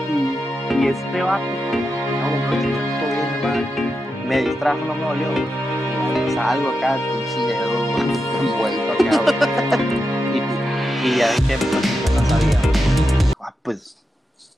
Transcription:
Already playing: C3 G3 D#4 A#4
0.25 C#3 G#3 F4
0.70 A#3 C#4 F4 G#4
0.82 A#3 C#4 F4 G#4
1.73 A#3 C#4 F4 G#4
2.07 G#4
2.52 A#3 C#4 F4 C5
2.63 A#3 C#4 F4 G#4
3.43 A#3 C#4 F4 C5
3.54 A#3 C#4 F4 G#4
3.77 A#3 C#4 F4 G#4
4.11 C3 G3 D#4 A#4
4.34 C4 D#4 G4 A#4
4.46 C4 D#4 G4 A#4
5.36 C4 D#4 G4 A#4
6.15 C4 D#4 G4 D#5
6.27 C4 D#4 G4 A#4
7.52 C#3 G#3 F4
7.97 A#3 C#4 F4 G#4
8.09 A#3 C#4 F4 G#4
9.00 A#3 C#4 F4 G#4
9.79 A#3 C#4 F4 C5
9.91 A#3 C#4 F4 G#4
10.48 reverse cymbal
11.38 C3 G3 D#4 A#4, kick, closed hi-hat, ride, downlifter
11.61 C4 D#4 G4 A#4, snare, closed hi-hat, ride
11.72 C4 D#4 G4 A#4, snare, closed hi-hat
11.84 snare, clap, closed hi-hat, ride
12.06 C2, closed hi-hat, ride
12.18 A#2, closed hi-hat
12.29 G1 D#3, closed hi-hat, ride
12.41 D#3, ride
12.52 kick, closed hi-hat, ride
12.64 C4 D#4 G4 A#4, kick, closed hi-hat
12.75 snare, clap, closed hi-hat, ride
12.86 C3, snare
12.97 C2 D#3, closed hi-hat, ride
13.09 closed hi-hat
13.20 kick, closed hi-hat, ride

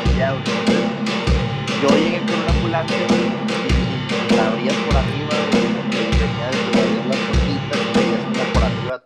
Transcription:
0.05 kick, snare, ride
0.46 snare, ride
0.67 snare, ride
1.06 snare, ride
1.27 kick, snare, ride
1.67 snare, ride
1.88 snare, ride
2.28 snare, ride
2.48 kick, snare, ride
2.88 snare, ride
3.09 snare, ride
3.48 snare, ride
3.69 kick, snare, ride
4.09 snare, ride
4.29 snare, ride
4.69 snare, ride
4.91 kick, snare, ride
5.31 snare, ride
5.52 snare, ride
5.92 snare, ride
6.12 kick, snare, ride
6.52 snare, ride
6.73 snare, ride
7.12 snare, ride
7.33 kick, snare, ride
7.73 snare, ride
7.94 snare, ride
8.34 snare, ride
8.55 kick, snare, ride

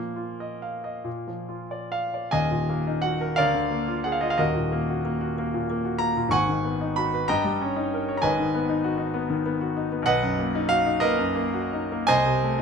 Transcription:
Already playing: A#2 F3 A#3
0.16 F4
0.40 D#5
0.62 F5
0.84 D#5
1.04 A#2
1.27 F3
1.49 F4
1.71 D5
1.92 F5
2.14 D5
2.31 D#1 D#2 D#5 G#5
2.51 A#2
2.69 A#3
2.87 D#4
3.02 F#4 F#5
3.21 A#4
3.36 D2 A#4 D5 F5
3.54 D3
3.71 A#3
3.88 F4
4.04 G#4 F#5
4.12 F5
4.21 F4 D#5
4.30 F5
4.38 D#1 D#2 F#4 A#4 D#5
4.56 A#2
4.72 A#3
4.89 F#4
5.05 A#3
5.21 F#4
5.38 A#3
5.54 A#2
5.70 A#3
5.85 F#4
5.99 A#3 A#5
6.17 A#2
6.28 G#1 G#2 F#5 G#5 C#6
6.49 D#3
6.65 B3
6.81 D#4
6.96 F#4 B5
7.14 B4
7.28 G2 D#5 G5 A#5
7.45 G3
7.61 C#4
7.76 D#4
7.94 A#4
8.09 C#5
8.17 A#5
8.22 G#1 G#2 B4 D#5 G#5
8.39 D#3
8.54 B3
8.69 D#4
8.84 F#4
8.98 D#4
9.14 B3
9.30 D#3
9.46 B3
9.61 F#4
9.77 D#4
9.92 B3
10.02 B1 F#5
10.07 B4 D#5
10.23 F#2
10.39 A#3
10.55 D#4
10.69 F#4 F5
10.86 D#4
11.00 A#3 A#4 B4 D#5
11.19 F#2
11.35 A#3
11.54 F#4
11.73 D#4
11.92 A#3
12.07 C2 C5 D#5 G#5
12.26 C3
12.43 A3

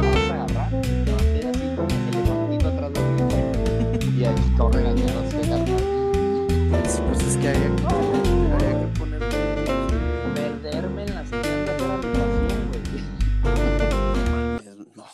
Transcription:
Already playing: C2 D3 G3 C4 F4 A#4
0.02 G4
0.13 D2 D3 G3 C4 F4 A4 A#4, ride
0.48 A1, ride
0.72 C4
0.83 B1 B3, hi-hat pedal, ride
1.06 G#3, snare, ride
1.18 D2 A3, hi-hat pedal, ride
1.42 B3, muted upright bass stroke, ride
1.54 E2 C4, ride
1.77 D3 E3 G3 F4 A4 C5
1.89 B2, hi-hat pedal, ride
2.12 F4, ride
2.24 A2 E3 A3 D4 E4 G4 B4, hi-hat pedal
2.47 D4
2.60 E2 C4, ride
2.84 E3
2.94 C2 E3 G3 A3 D4 G4 B4, hi-hat pedal, ride
3.18 B3, ride
3.30 B1 E3 A3 C4 D4 G4 D5, hi-hat pedal, ride
3.41 A1
3.53 G1 A3, ride
3.65 A1, ride
4.00 C2, hi-hat pedal, ride
4.25 D3 G3 C4 F4 A4, ride
4.37 B1, ride
4.60 A3
4.72 G1 D3 G3 A#3 C4 F4 A#4, ride
4.96 B3, snare
5.07 A1 C4, hi-hat pedal, ride
5.31 D4, ride
5.42 A#1 E4, hi-hat pedal, ride
5.54 snare
5.66 F#4, snare, ride
5.77 D2 G4, ride
6.13 F2, ride
6.49 E2, hi-hat pedal, ride
6.71 F3 A#3 E4 A4 D5, snare
6.84 D2 D#3 G#3 C#4 F#4 B4, ride
7.07 D3 G3 C4 F4 A#4, kick
7.19 C2 F4, hi-hat pedal, ride
7.42 snare, ride
7.54 A#1 D3 G3 C4 F4 A#4, hi-hat pedal, ride
7.78 D4, ride
7.89 G1 D#3 G#3 C#4 F#4 G4 B4, ride
8.01 snare
8.12 D3 G3 C4 F4 A#4, muted upright bass stroke, snare
8.24 F1 F4, hi-hat pedal, ride
8.48 D4
8.59 A1 E3 A3 D4 G4 C5, ride
8.95 G1, ride
9.18 A#2 A#3
9.31 D3 E3 A3 D4 G4 C5, hi-hat pedal, ride
9.55 D3 D4
9.66 C3 F3 A#3 C4 E4 A4 D5, hi-hat pedal, ride
9.89 A#2 A#3, kick, ride
10.01 D2
10.25 D3 G3 C4 F4 A#4
10.36 hi-hat pedal, ride
10.71 D3 G3 C4 F4 A#4, ride
11.07 G1, ride
11.31 A#2 A#3
11.43 D3 D4, hi-hat pedal, ride
11.66 D3 D4, ride
11.78 C3 C4, hi-hat pedal, ride
12.01 A#2 A#3, muted upright bass stroke, ride
12.13 G1 D3 G3 C4 F4 A#4, snare, ride
12.37 kick
12.49 hi-hat pedal, ride
12.73 ride
12.84 F#1, ride
13.19 G1, ride
13.43 A#2 C3 F3 A#3 E4 A4, snare
13.56 D3 D4, hi-hat pedal, ride
13.79 D3 D4, ride
13.89 C3 D3 G3 C4 F4 A#4, hi-hat pedal, ride
14.14 A#2 A#3, snare, ride
14.25 D2, ride

